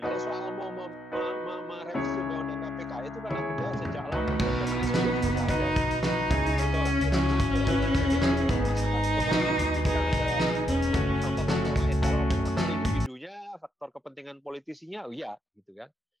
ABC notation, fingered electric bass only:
X:1
M:4/4
L:1/16
Q:"Swing 16ths" 1/4=110
K:Bmix
V:1 name="Fingered electric bass" clef=bass
z16 | z16 | B,,,3 B,,,3 F,,,4 B,,,4 C,,2- | C,,3 C,,3 G,,,4 E,,,4 G,,,2- |
G,,,3 B,,,3 D,,4 B,,,4 E,,,2 | F,,,3 F,,,3 C,,4 F,,4 A,,,2 |]